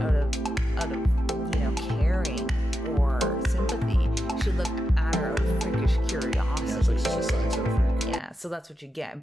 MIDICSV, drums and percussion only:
0, 0, Header, 1, 2, 480
1, 0, Start_track
1, 0, Key_signature, 0, "minor"
1, 0, Tempo, 480000
1, 1050, Time_signature, 4, 2, 24, 8
1, 8187, End_track
2, 0, Start_track
2, 0, Title_t, "Drums"
2, 90, Note_on_c, 9, 36, 119
2, 190, Note_off_c, 9, 36, 0
2, 330, Note_on_c, 9, 42, 82
2, 430, Note_off_c, 9, 42, 0
2, 455, Note_on_c, 9, 42, 31
2, 455, Note_on_c, 9, 77, 76
2, 555, Note_off_c, 9, 42, 0
2, 555, Note_off_c, 9, 77, 0
2, 570, Note_on_c, 9, 26, 75
2, 570, Note_on_c, 9, 36, 101
2, 570, Note_on_c, 9, 45, 82
2, 670, Note_off_c, 9, 26, 0
2, 670, Note_off_c, 9, 36, 0
2, 670, Note_off_c, 9, 45, 0
2, 810, Note_on_c, 9, 77, 70
2, 811, Note_on_c, 9, 42, 68
2, 910, Note_off_c, 9, 77, 0
2, 911, Note_off_c, 9, 42, 0
2, 1050, Note_on_c, 9, 36, 120
2, 1150, Note_off_c, 9, 36, 0
2, 1290, Note_on_c, 9, 42, 87
2, 1390, Note_off_c, 9, 42, 0
2, 1530, Note_on_c, 9, 26, 77
2, 1530, Note_on_c, 9, 36, 104
2, 1630, Note_off_c, 9, 26, 0
2, 1630, Note_off_c, 9, 36, 0
2, 1770, Note_on_c, 9, 77, 79
2, 1771, Note_on_c, 9, 42, 74
2, 1870, Note_off_c, 9, 77, 0
2, 1871, Note_off_c, 9, 42, 0
2, 1895, Note_on_c, 9, 45, 85
2, 1995, Note_off_c, 9, 45, 0
2, 2010, Note_on_c, 9, 36, 125
2, 2110, Note_off_c, 9, 36, 0
2, 2250, Note_on_c, 9, 42, 81
2, 2351, Note_off_c, 9, 42, 0
2, 2376, Note_on_c, 9, 42, 33
2, 2476, Note_off_c, 9, 42, 0
2, 2490, Note_on_c, 9, 36, 104
2, 2491, Note_on_c, 9, 26, 71
2, 2590, Note_off_c, 9, 36, 0
2, 2591, Note_off_c, 9, 26, 0
2, 2731, Note_on_c, 9, 42, 70
2, 2831, Note_off_c, 9, 42, 0
2, 2971, Note_on_c, 9, 36, 122
2, 3071, Note_off_c, 9, 36, 0
2, 3210, Note_on_c, 9, 42, 86
2, 3310, Note_off_c, 9, 42, 0
2, 3450, Note_on_c, 9, 26, 72
2, 3451, Note_on_c, 9, 36, 106
2, 3550, Note_off_c, 9, 26, 0
2, 3551, Note_off_c, 9, 36, 0
2, 3690, Note_on_c, 9, 77, 76
2, 3691, Note_on_c, 9, 42, 69
2, 3790, Note_off_c, 9, 77, 0
2, 3791, Note_off_c, 9, 42, 0
2, 3815, Note_on_c, 9, 45, 90
2, 3915, Note_off_c, 9, 45, 0
2, 3931, Note_on_c, 9, 36, 119
2, 4031, Note_off_c, 9, 36, 0
2, 4055, Note_on_c, 9, 45, 79
2, 4155, Note_off_c, 9, 45, 0
2, 4171, Note_on_c, 9, 42, 81
2, 4271, Note_off_c, 9, 42, 0
2, 4295, Note_on_c, 9, 77, 75
2, 4296, Note_on_c, 9, 42, 33
2, 4395, Note_off_c, 9, 77, 0
2, 4396, Note_off_c, 9, 42, 0
2, 4410, Note_on_c, 9, 45, 77
2, 4411, Note_on_c, 9, 26, 72
2, 4411, Note_on_c, 9, 36, 104
2, 4510, Note_off_c, 9, 45, 0
2, 4511, Note_off_c, 9, 26, 0
2, 4511, Note_off_c, 9, 36, 0
2, 4650, Note_on_c, 9, 77, 74
2, 4651, Note_on_c, 9, 42, 70
2, 4750, Note_off_c, 9, 77, 0
2, 4751, Note_off_c, 9, 42, 0
2, 4891, Note_on_c, 9, 36, 120
2, 4991, Note_off_c, 9, 36, 0
2, 5131, Note_on_c, 9, 42, 84
2, 5231, Note_off_c, 9, 42, 0
2, 5371, Note_on_c, 9, 26, 75
2, 5371, Note_on_c, 9, 36, 99
2, 5471, Note_off_c, 9, 26, 0
2, 5471, Note_off_c, 9, 36, 0
2, 5611, Note_on_c, 9, 42, 71
2, 5611, Note_on_c, 9, 77, 78
2, 5711, Note_off_c, 9, 42, 0
2, 5711, Note_off_c, 9, 77, 0
2, 5736, Note_on_c, 9, 45, 83
2, 5836, Note_off_c, 9, 45, 0
2, 5851, Note_on_c, 9, 36, 112
2, 5951, Note_off_c, 9, 36, 0
2, 6090, Note_on_c, 9, 42, 81
2, 6190, Note_off_c, 9, 42, 0
2, 6216, Note_on_c, 9, 42, 33
2, 6316, Note_off_c, 9, 42, 0
2, 6330, Note_on_c, 9, 26, 77
2, 6331, Note_on_c, 9, 36, 101
2, 6430, Note_off_c, 9, 26, 0
2, 6431, Note_off_c, 9, 36, 0
2, 6570, Note_on_c, 9, 42, 68
2, 6670, Note_off_c, 9, 42, 0
2, 6810, Note_on_c, 9, 36, 110
2, 6910, Note_off_c, 9, 36, 0
2, 7050, Note_on_c, 9, 42, 80
2, 7150, Note_off_c, 9, 42, 0
2, 7290, Note_on_c, 9, 26, 75
2, 7290, Note_on_c, 9, 36, 96
2, 7390, Note_off_c, 9, 26, 0
2, 7390, Note_off_c, 9, 36, 0
2, 7530, Note_on_c, 9, 42, 63
2, 7530, Note_on_c, 9, 77, 72
2, 7630, Note_off_c, 9, 42, 0
2, 7630, Note_off_c, 9, 77, 0
2, 7655, Note_on_c, 9, 45, 84
2, 7755, Note_off_c, 9, 45, 0
2, 7770, Note_on_c, 9, 36, 114
2, 7870, Note_off_c, 9, 36, 0
2, 8010, Note_on_c, 9, 42, 75
2, 8110, Note_off_c, 9, 42, 0
2, 8135, Note_on_c, 9, 42, 32
2, 8135, Note_on_c, 9, 77, 75
2, 8187, Note_off_c, 9, 42, 0
2, 8187, Note_off_c, 9, 77, 0
2, 8187, End_track
0, 0, End_of_file